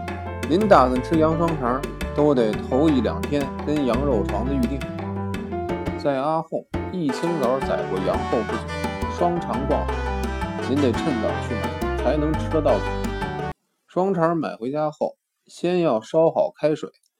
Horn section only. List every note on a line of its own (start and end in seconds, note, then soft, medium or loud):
7.11 7.43 B3 medium
7.11 7.42 G4 medium
7.11 7.43 B4 medium
7.46 7.77 G3 medium
7.46 7.77 D4 medium
7.46 7.77 G4 medium
7.81 7.98 F#3 medium
7.81 7.98 D4 medium
7.81 7.98 F#4 medium
7.98 8.14 E3 medium
7.98 8.14 C4 medium
7.98 8.14 E4 medium
8.16 8.47 F#3 medium
8.16 8.48 D4 medium
8.16 8.47 F#4 loud
8.50 8.58 G3 medium
8.50 8.58 E4 medium
8.50 8.58 G4 medium
8.68 9.16 D4 medium
8.68 9.16 B4 medium
8.68 9.16 D5 loud
9.90 10.22 B3 medium
9.90 10.22 G4 medium
9.90 10.22 B4 loud
10.25 10.57 G3 medium
10.25 10.57 E4 medium
10.25 10.57 G4 medium
10.60 10.67 F#3 medium
10.60 10.67 C4 medium
10.60 10.67 F#4 medium
10.77 10.85 E3 medium
10.77 10.85 C4 medium
10.77 10.85 E4 loud
10.95 11.27 F#3 medium
10.95 11.27 C4 medium
10.95 11.27 F#4 loud
11.30 11.47 G3 loud
11.30 11.47 D#4 medium
11.30 11.47 G4 loud
11.48 11.96 D4 medium
11.48 11.96 B4 medium
11.48 11.96 D5 medium
12.70 13.02 B3 medium
12.70 13.02 G4 medium
12.70 13.02 B4 loud
13.05 13.37 G3 medium
13.05 13.37 D4 medium
13.05 13.37 G4 medium
13.40 13.52 F#3 medium
13.40 13.52 D4 medium
13.40 13.52 F#4 medium